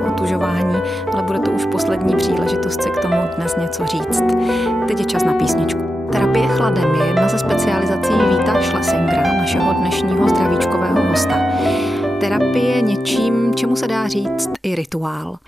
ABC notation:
X:1
M:3/4
L:1/16
Q:1/4=88
K:Em
V:1 name="Grand piano"
A2 d c B2 A2 G2 E F | G A B2 c d e2 B2 A G | F2 B A G2 F2 E2 z2 | [K:C] G A B2 c d e2 d3 c |
B c d2 e f g2 a2 G G | A B c2 d ^d ^f2 e2 =d2 | d4 c6 E ^F |]
V:2 name="Grand piano"
[F,,A,D]8 [G,,B,D]4 | [E,,G,B,E]12 | [^D,,F,B,]8 [E,,G,B,]4 | [K:C] [C,,G,CE]8 [F,,A,DF]4 |
[F,,G,B,G]8 [E,,G,CG]4 | [F,,A,CF]4 [^F,,A,C^D]4 [G,,G,B,=F]4 | [C,G,CE]4 [C,G,CE]8 |]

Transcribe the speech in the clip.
otužování, ale bude to už poslední příležitost si k tomu dnes něco říct. Teď je čas na písničku. Terapie chladem je jedna ze specializací Víta Schlesingera, našeho dnešního zdravíčkového hosta. Terapie něčím, čemu se dá říct i rituál.